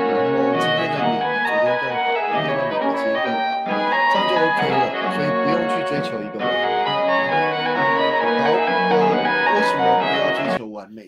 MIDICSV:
0, 0, Header, 1, 8, 480
1, 0, Start_track
1, 0, Tempo, 451467
1, 1074, Time_signature, 3, 2, 24, 8
1, 11239, End_track
2, 0, Start_track
2, 0, Title_t, "Violin"
2, 0, Program_c, 0, 40
2, 0, Note_on_c, 0, 73, 55
2, 577, Note_off_c, 0, 73, 0
2, 583, Note_on_c, 0, 75, 71
2, 823, Note_on_c, 0, 76, 57
2, 839, Note_off_c, 0, 75, 0
2, 1064, Note_off_c, 0, 76, 0
2, 1070, Note_on_c, 0, 78, 60
2, 1308, Note_off_c, 0, 78, 0
2, 1313, Note_on_c, 0, 80, 63
2, 1543, Note_on_c, 0, 82, 66
2, 1559, Note_off_c, 0, 80, 0
2, 1784, Note_off_c, 0, 82, 0
2, 1790, Note_on_c, 0, 80, 54
2, 2028, Note_off_c, 0, 80, 0
2, 2046, Note_on_c, 0, 78, 58
2, 2292, Note_on_c, 0, 76, 53
2, 2308, Note_off_c, 0, 78, 0
2, 2502, Note_off_c, 0, 76, 0
2, 2509, Note_on_c, 0, 75, 52
2, 2638, Note_on_c, 0, 73, 56
2, 2654, Note_off_c, 0, 75, 0
2, 2865, Note_off_c, 0, 73, 0
2, 2872, Note_on_c, 0, 71, 54
2, 2920, Note_off_c, 0, 71, 0
2, 2989, Note_on_c, 0, 70, 55
2, 3038, Note_off_c, 0, 70, 0
2, 3120, Note_on_c, 0, 73, 57
2, 3349, Note_on_c, 0, 75, 54
2, 3365, Note_off_c, 0, 73, 0
2, 3460, Note_on_c, 0, 79, 63
2, 3476, Note_off_c, 0, 75, 0
2, 3703, Note_off_c, 0, 79, 0
2, 3943, Note_on_c, 0, 80, 69
2, 4172, Note_on_c, 0, 82, 79
2, 4188, Note_off_c, 0, 80, 0
2, 4394, Note_on_c, 0, 83, 78
2, 4410, Note_off_c, 0, 82, 0
2, 4645, Note_on_c, 0, 80, 72
2, 4661, Note_off_c, 0, 83, 0
2, 4883, Note_on_c, 0, 78, 67
2, 4899, Note_off_c, 0, 80, 0
2, 5013, Note_on_c, 0, 76, 60
2, 5029, Note_off_c, 0, 78, 0
2, 5256, Note_off_c, 0, 76, 0
2, 5262, Note_on_c, 0, 75, 59
2, 5365, Note_off_c, 0, 75, 0
2, 5371, Note_on_c, 0, 73, 55
2, 6324, Note_off_c, 0, 73, 0
2, 6809, Note_on_c, 0, 75, 56
2, 7051, Note_on_c, 0, 78, 65
2, 7067, Note_off_c, 0, 75, 0
2, 7283, Note_off_c, 0, 78, 0
2, 7290, Note_on_c, 0, 83, 68
2, 7375, Note_off_c, 0, 83, 0
2, 7537, Note_on_c, 0, 82, 70
2, 7766, Note_off_c, 0, 82, 0
2, 7772, Note_on_c, 0, 80, 72
2, 8005, Note_off_c, 0, 80, 0
2, 8012, Note_on_c, 0, 78, 65
2, 8144, Note_on_c, 0, 80, 59
2, 8160, Note_off_c, 0, 78, 0
2, 8245, Note_off_c, 0, 80, 0
2, 8252, Note_on_c, 0, 82, 66
2, 8484, Note_off_c, 0, 82, 0
2, 8491, Note_on_c, 0, 83, 66
2, 8615, Note_off_c, 0, 83, 0
2, 8640, Note_on_c, 0, 82, 71
2, 8739, Note_off_c, 0, 82, 0
2, 8746, Note_on_c, 0, 80, 76
2, 8990, Note_on_c, 0, 78, 72
2, 9006, Note_off_c, 0, 80, 0
2, 9091, Note_off_c, 0, 78, 0
2, 9098, Note_on_c, 0, 76, 69
2, 9222, Note_on_c, 0, 80, 83
2, 9238, Note_off_c, 0, 76, 0
2, 9475, Note_on_c, 0, 78, 56
2, 9491, Note_off_c, 0, 80, 0
2, 9579, Note_off_c, 0, 78, 0
2, 9585, Note_on_c, 0, 76, 62
2, 9631, Note_off_c, 0, 76, 0
2, 9692, Note_on_c, 0, 78, 75
2, 9837, Note_on_c, 0, 80, 84
2, 9852, Note_off_c, 0, 78, 0
2, 10063, Note_on_c, 0, 82, 77
2, 10079, Note_off_c, 0, 80, 0
2, 10159, Note_off_c, 0, 82, 0
2, 10166, Note_on_c, 0, 80, 76
2, 10251, Note_off_c, 0, 80, 0
2, 10395, Note_on_c, 0, 78, 71
2, 10640, Note_off_c, 0, 78, 0
2, 10657, Note_on_c, 0, 76, 71
2, 10775, Note_on_c, 0, 75, 63
2, 10791, Note_off_c, 0, 76, 0
2, 11009, Note_off_c, 0, 75, 0
2, 11016, Note_on_c, 0, 76, 54
2, 11065, Note_off_c, 0, 76, 0
2, 11133, Note_on_c, 0, 73, 63
2, 11239, Note_off_c, 0, 73, 0
2, 11239, End_track
3, 0, Start_track
3, 0, Title_t, "Violin section"
3, 0, Program_c, 1, 48
3, 0, Note_on_c, 1, 61, 49
3, 568, Note_off_c, 1, 61, 0
3, 586, Note_on_c, 1, 66, 62
3, 813, Note_off_c, 1, 66, 0
3, 836, Note_on_c, 1, 68, 47
3, 1071, Note_off_c, 1, 68, 0
3, 1086, Note_on_c, 1, 70, 47
3, 1316, Note_on_c, 1, 71, 40
3, 1321, Note_off_c, 1, 70, 0
3, 1551, Note_off_c, 1, 71, 0
3, 1552, Note_on_c, 1, 75, 54
3, 1781, Note_on_c, 1, 71, 49
3, 1789, Note_off_c, 1, 75, 0
3, 2028, Note_off_c, 1, 71, 0
3, 2043, Note_on_c, 1, 70, 50
3, 2274, Note_off_c, 1, 70, 0
3, 2280, Note_on_c, 1, 68, 50
3, 2509, Note_on_c, 1, 67, 45
3, 2516, Note_off_c, 1, 68, 0
3, 2631, Note_off_c, 1, 67, 0
3, 2642, Note_on_c, 1, 64, 48
3, 2877, Note_off_c, 1, 64, 0
3, 2884, Note_on_c, 1, 63, 44
3, 2990, Note_on_c, 1, 61, 52
3, 2995, Note_off_c, 1, 63, 0
3, 3108, Note_off_c, 1, 61, 0
3, 3120, Note_on_c, 1, 64, 46
3, 3205, Note_off_c, 1, 64, 0
3, 3348, Note_on_c, 1, 67, 43
3, 3464, Note_on_c, 1, 70, 52
3, 3465, Note_off_c, 1, 67, 0
3, 3549, Note_off_c, 1, 70, 0
3, 3928, Note_on_c, 1, 71, 58
3, 4159, Note_off_c, 1, 71, 0
3, 4167, Note_on_c, 1, 73, 65
3, 4411, Note_on_c, 1, 75, 75
3, 4415, Note_off_c, 1, 73, 0
3, 4646, Note_on_c, 1, 71, 64
3, 4656, Note_off_c, 1, 75, 0
3, 4731, Note_off_c, 1, 71, 0
3, 4891, Note_on_c, 1, 70, 59
3, 5002, Note_on_c, 1, 68, 52
3, 5014, Note_off_c, 1, 70, 0
3, 5242, Note_on_c, 1, 66, 55
3, 5253, Note_off_c, 1, 68, 0
3, 5350, Note_off_c, 1, 66, 0
3, 5362, Note_on_c, 1, 66, 47
3, 6319, Note_off_c, 1, 66, 0
3, 6829, Note_on_c, 1, 66, 50
3, 6914, Note_off_c, 1, 66, 0
3, 7050, Note_on_c, 1, 70, 49
3, 7295, Note_off_c, 1, 70, 0
3, 7309, Note_on_c, 1, 75, 63
3, 7544, Note_off_c, 1, 75, 0
3, 7546, Note_on_c, 1, 73, 57
3, 7782, Note_off_c, 1, 73, 0
3, 7787, Note_on_c, 1, 71, 58
3, 8022, Note_off_c, 1, 71, 0
3, 8025, Note_on_c, 1, 70, 52
3, 8131, Note_on_c, 1, 71, 57
3, 8146, Note_off_c, 1, 70, 0
3, 8256, Note_off_c, 1, 71, 0
3, 8263, Note_on_c, 1, 73, 60
3, 8496, Note_on_c, 1, 75, 53
3, 8499, Note_off_c, 1, 73, 0
3, 8615, Note_on_c, 1, 73, 52
3, 8620, Note_off_c, 1, 75, 0
3, 8736, Note_on_c, 1, 71, 72
3, 8739, Note_off_c, 1, 73, 0
3, 8978, Note_off_c, 1, 71, 0
3, 8983, Note_on_c, 1, 70, 63
3, 9102, Note_off_c, 1, 70, 0
3, 9106, Note_on_c, 1, 68, 52
3, 9215, Note_on_c, 1, 71, 71
3, 9220, Note_off_c, 1, 68, 0
3, 9451, Note_off_c, 1, 71, 0
3, 9463, Note_on_c, 1, 70, 54
3, 9577, Note_off_c, 1, 70, 0
3, 9579, Note_on_c, 1, 68, 61
3, 9697, Note_off_c, 1, 68, 0
3, 9701, Note_on_c, 1, 71, 69
3, 9800, Note_off_c, 1, 71, 0
3, 9812, Note_on_c, 1, 71, 64
3, 10047, Note_off_c, 1, 71, 0
3, 10068, Note_on_c, 1, 73, 66
3, 10173, Note_on_c, 1, 71, 71
3, 10181, Note_off_c, 1, 73, 0
3, 10409, Note_off_c, 1, 71, 0
3, 10422, Note_on_c, 1, 70, 62
3, 10653, Note_off_c, 1, 70, 0
3, 10668, Note_on_c, 1, 68, 55
3, 10782, Note_off_c, 1, 68, 0
3, 10786, Note_on_c, 1, 66, 56
3, 11024, Note_off_c, 1, 66, 0
3, 11033, Note_on_c, 1, 68, 54
3, 11141, Note_on_c, 1, 66, 56
3, 11147, Note_off_c, 1, 68, 0
3, 11239, Note_off_c, 1, 66, 0
3, 11239, End_track
4, 0, Start_track
4, 0, Title_t, "Violin section"
4, 0, Program_c, 2, 48
4, 0, Note_on_c, 2, 66, 62
4, 837, Note_off_c, 2, 66, 0
4, 1554, Note_on_c, 2, 66, 46
4, 1912, Note_off_c, 2, 66, 0
4, 2016, Note_on_c, 2, 66, 40
4, 2381, Note_off_c, 2, 66, 0
4, 2990, Note_on_c, 2, 67, 51
4, 3345, Note_off_c, 2, 67, 0
4, 3465, Note_on_c, 2, 67, 48
4, 3822, Note_off_c, 2, 67, 0
4, 3933, Note_on_c, 2, 68, 52
4, 4383, Note_off_c, 2, 68, 0
4, 4410, Note_on_c, 2, 68, 55
4, 4886, Note_off_c, 2, 68, 0
4, 4897, Note_on_c, 2, 68, 48
4, 5371, Note_off_c, 2, 68, 0
4, 5374, Note_on_c, 2, 66, 53
4, 6613, Note_off_c, 2, 66, 0
4, 6820, Note_on_c, 2, 68, 50
4, 7741, Note_off_c, 2, 68, 0
4, 7791, Note_on_c, 2, 66, 47
4, 8264, Note_on_c, 2, 64, 55
4, 8267, Note_off_c, 2, 66, 0
4, 8736, Note_on_c, 2, 63, 53
4, 8742, Note_off_c, 2, 64, 0
4, 9216, Note_off_c, 2, 63, 0
4, 9231, Note_on_c, 2, 61, 51
4, 9693, Note_on_c, 2, 63, 61
4, 9701, Note_off_c, 2, 61, 0
4, 10150, Note_off_c, 2, 63, 0
4, 10162, Note_on_c, 2, 63, 58
4, 10639, Note_off_c, 2, 63, 0
4, 10646, Note_on_c, 2, 61, 51
4, 11111, Note_off_c, 2, 61, 0
4, 11123, Note_on_c, 2, 61, 58
4, 11239, Note_off_c, 2, 61, 0
4, 11239, End_track
5, 0, Start_track
5, 0, Title_t, "Harpsichord"
5, 0, Program_c, 3, 6
5, 0, Note_on_c, 3, 66, 40
5, 95, Note_on_c, 3, 44, 39
5, 542, Note_off_c, 3, 44, 0
5, 584, Note_on_c, 3, 40, 46
5, 1021, Note_off_c, 3, 66, 0
5, 1022, Note_on_c, 3, 58, 34
5, 1029, Note_off_c, 3, 40, 0
5, 1040, Note_on_c, 3, 63, 36
5, 1051, Note_on_c, 3, 66, 33
5, 1073, Note_on_c, 3, 39, 34
5, 1441, Note_off_c, 3, 39, 0
5, 2446, Note_off_c, 3, 58, 0
5, 2455, Note_off_c, 3, 63, 0
5, 2460, Note_off_c, 3, 66, 0
5, 2461, Note_on_c, 3, 58, 32
5, 2481, Note_on_c, 3, 63, 35
5, 2496, Note_on_c, 3, 67, 34
5, 2513, Note_on_c, 3, 39, 38
5, 2879, Note_off_c, 3, 39, 0
5, 3878, Note_off_c, 3, 58, 0
5, 3888, Note_off_c, 3, 63, 0
5, 3890, Note_on_c, 3, 56, 50
5, 3896, Note_off_c, 3, 67, 0
5, 3909, Note_on_c, 3, 59, 42
5, 3922, Note_on_c, 3, 63, 44
5, 3940, Note_on_c, 3, 68, 42
5, 3950, Note_on_c, 3, 44, 49
5, 4381, Note_off_c, 3, 56, 0
5, 4383, Note_off_c, 3, 44, 0
5, 4391, Note_off_c, 3, 59, 0
5, 4397, Note_off_c, 3, 63, 0
5, 4430, Note_on_c, 3, 42, 48
5, 4854, Note_on_c, 3, 56, 37
5, 4863, Note_off_c, 3, 42, 0
5, 4867, Note_on_c, 3, 61, 42
5, 4871, Note_off_c, 3, 68, 0
5, 4882, Note_on_c, 3, 68, 40
5, 4899, Note_on_c, 3, 40, 42
5, 5330, Note_on_c, 3, 58, 38
5, 5335, Note_off_c, 3, 61, 0
5, 5340, Note_off_c, 3, 40, 0
5, 5345, Note_off_c, 3, 56, 0
5, 5347, Note_on_c, 3, 61, 36
5, 5359, Note_off_c, 3, 68, 0
5, 5362, Note_on_c, 3, 66, 41
5, 5376, Note_on_c, 3, 42, 40
5, 5820, Note_off_c, 3, 42, 0
5, 5825, Note_off_c, 3, 58, 0
5, 5833, Note_off_c, 3, 61, 0
5, 5864, Note_on_c, 3, 44, 36
5, 6305, Note_off_c, 3, 44, 0
5, 6346, Note_on_c, 3, 40, 37
5, 6778, Note_off_c, 3, 66, 0
5, 6787, Note_off_c, 3, 40, 0
5, 6798, Note_on_c, 3, 59, 39
5, 6814, Note_on_c, 3, 66, 40
5, 6827, Note_on_c, 3, 47, 44
5, 7266, Note_off_c, 3, 47, 0
5, 7300, Note_on_c, 3, 49, 40
5, 7741, Note_off_c, 3, 49, 0
5, 7786, Note_on_c, 3, 51, 43
5, 8207, Note_off_c, 3, 59, 0
5, 8215, Note_off_c, 3, 66, 0
5, 8223, Note_off_c, 3, 51, 0
5, 8241, Note_on_c, 3, 64, 43
5, 8257, Note_on_c, 3, 66, 41
5, 8270, Note_on_c, 3, 49, 47
5, 8703, Note_off_c, 3, 49, 0
5, 8743, Note_on_c, 3, 46, 45
5, 9178, Note_off_c, 3, 46, 0
5, 9219, Note_on_c, 3, 42, 51
5, 9641, Note_off_c, 3, 64, 0
5, 9649, Note_off_c, 3, 66, 0
5, 9652, Note_on_c, 3, 59, 49
5, 9653, Note_off_c, 3, 42, 0
5, 9674, Note_on_c, 3, 63, 41
5, 9690, Note_on_c, 3, 66, 43
5, 9702, Note_on_c, 3, 39, 50
5, 10134, Note_off_c, 3, 39, 0
5, 10179, Note_on_c, 3, 42, 44
5, 10602, Note_off_c, 3, 59, 0
5, 10614, Note_off_c, 3, 42, 0
5, 10614, Note_off_c, 3, 63, 0
5, 10616, Note_on_c, 3, 59, 45
5, 10622, Note_off_c, 3, 66, 0
5, 10631, Note_on_c, 3, 61, 41
5, 10648, Note_on_c, 3, 68, 46
5, 10666, Note_on_c, 3, 40, 46
5, 11103, Note_off_c, 3, 40, 0
5, 11105, Note_on_c, 3, 58, 41
5, 11106, Note_off_c, 3, 59, 0
5, 11106, Note_off_c, 3, 61, 0
5, 11119, Note_on_c, 3, 61, 42
5, 11122, Note_off_c, 3, 68, 0
5, 11127, Note_on_c, 3, 66, 41
5, 11146, Note_on_c, 3, 42, 48
5, 11239, Note_off_c, 3, 42, 0
5, 11239, Note_off_c, 3, 58, 0
5, 11239, Note_off_c, 3, 61, 0
5, 11239, Note_off_c, 3, 66, 0
5, 11239, End_track
6, 0, Start_track
6, 0, Title_t, "Viola section"
6, 0, Program_c, 4, 48
6, 0, Note_on_c, 4, 58, 50
6, 861, Note_off_c, 4, 58, 0
6, 1549, Note_on_c, 4, 58, 44
6, 1909, Note_off_c, 4, 58, 0
6, 2023, Note_on_c, 4, 58, 39
6, 2385, Note_off_c, 4, 58, 0
6, 2985, Note_on_c, 4, 58, 47
6, 3343, Note_off_c, 4, 58, 0
6, 3468, Note_on_c, 4, 58, 44
6, 3824, Note_off_c, 4, 58, 0
6, 3940, Note_on_c, 4, 59, 52
6, 4387, Note_off_c, 4, 59, 0
6, 4422, Note_on_c, 4, 59, 58
6, 4892, Note_off_c, 4, 59, 0
6, 4903, Note_on_c, 4, 61, 43
6, 5374, Note_off_c, 4, 61, 0
6, 5380, Note_on_c, 4, 58, 53
6, 6616, Note_off_c, 4, 58, 0
6, 6821, Note_on_c, 4, 56, 46
6, 7272, Note_off_c, 4, 56, 0
6, 7310, Note_on_c, 4, 54, 45
6, 7788, Note_off_c, 4, 54, 0
6, 7791, Note_on_c, 4, 59, 43
6, 8266, Note_on_c, 4, 58, 55
6, 8268, Note_off_c, 4, 59, 0
6, 9693, Note_on_c, 4, 59, 59
6, 9696, Note_off_c, 4, 58, 0
6, 10166, Note_on_c, 4, 54, 54
6, 10172, Note_off_c, 4, 59, 0
6, 10645, Note_on_c, 4, 56, 47
6, 10650, Note_off_c, 4, 54, 0
6, 11126, Note_off_c, 4, 56, 0
6, 11136, Note_on_c, 4, 58, 48
6, 11239, Note_off_c, 4, 58, 0
6, 11239, End_track
7, 0, Start_track
7, 0, Title_t, "Cello section"
7, 0, Program_c, 5, 48
7, 97, Note_on_c, 5, 44, 55
7, 551, Note_off_c, 5, 44, 0
7, 580, Note_on_c, 5, 40, 59
7, 1036, Note_off_c, 5, 40, 0
7, 1061, Note_on_c, 5, 39, 52
7, 1448, Note_off_c, 5, 39, 0
7, 2503, Note_on_c, 5, 39, 53
7, 2886, Note_off_c, 5, 39, 0
7, 3938, Note_on_c, 5, 44, 60
7, 4386, Note_off_c, 5, 44, 0
7, 4417, Note_on_c, 5, 42, 52
7, 4865, Note_off_c, 5, 42, 0
7, 4899, Note_on_c, 5, 40, 51
7, 5348, Note_off_c, 5, 40, 0
7, 5376, Note_on_c, 5, 42, 51
7, 5829, Note_off_c, 5, 42, 0
7, 5854, Note_on_c, 5, 44, 45
7, 6309, Note_off_c, 5, 44, 0
7, 6342, Note_on_c, 5, 40, 51
7, 6793, Note_off_c, 5, 40, 0
7, 6827, Note_on_c, 5, 47, 46
7, 7275, Note_off_c, 5, 47, 0
7, 7307, Note_on_c, 5, 49, 45
7, 7777, Note_off_c, 5, 49, 0
7, 7782, Note_on_c, 5, 51, 55
7, 8253, Note_off_c, 5, 51, 0
7, 8262, Note_on_c, 5, 49, 55
7, 8732, Note_off_c, 5, 49, 0
7, 8743, Note_on_c, 5, 46, 51
7, 9210, Note_off_c, 5, 46, 0
7, 9211, Note_on_c, 5, 42, 61
7, 9682, Note_off_c, 5, 42, 0
7, 9694, Note_on_c, 5, 39, 62
7, 10162, Note_off_c, 5, 39, 0
7, 10171, Note_on_c, 5, 42, 55
7, 10643, Note_off_c, 5, 42, 0
7, 10651, Note_on_c, 5, 40, 57
7, 11130, Note_on_c, 5, 42, 55
7, 11138, Note_off_c, 5, 40, 0
7, 11239, Note_off_c, 5, 42, 0
7, 11239, End_track
8, 0, Start_track
8, 0, Title_t, "Double bass section"
8, 0, Program_c, 6, 48
8, 106, Note_on_c, 6, 32, 59
8, 557, Note_off_c, 6, 32, 0
8, 593, Note_on_c, 6, 28, 59
8, 1042, Note_off_c, 6, 28, 0
8, 11239, End_track
0, 0, End_of_file